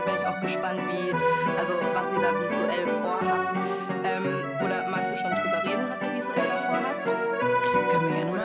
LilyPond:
<<
  \new Staff \with { instrumentName = "Accordion" } { \time 3/4 \key b \minor \tempo 4 = 171 d''8 fis''8 e''8 d''8 d''8 cis''8 | b'4 cis''4 b'8 g'8 | b'8 d''8 cis''8 b'8 b'16. b'32 a'8 | fis'4 g'4 fis'8 ais'8 |
cis''8 e''8 fis''4 fis''4 | e''4 d''4. b'8 | cis''8 fis''8 e''8 d''16 cis''16 ais'8. cis''16 | b'2 r8 cis''8 | }
  \new Staff \with { instrumentName = "Hollow-body jazz guitar" } { \time 3/4 \key b \minor fis,4 <fis b d' fis'>8 r8 <fis b d' fis'>8 r8 | e,4 <g b e' g'>8 r8 <g b e' g'>8 r8 | g,4 <a b d' g'>8 r8 <a b d' g'>8 r8 | fis,4 <fis ais cis' fis'>8 r8 <fis ais cis' fis'>8 r8 |
cis4 <fis ais cis' fis'>8 r8 <fis ais cis' fis'>8 r8 | g,4 <g b d' g'>8 r8 <g b d' g'>8 r8 | <fis b cis' e'>4 <fis ais cis' e'>8 r8 <fis ais cis' e'>8 r8 | b,4 <fis b d' fis'>8 r8 <fis b d' fis'>8 r8 | }
>>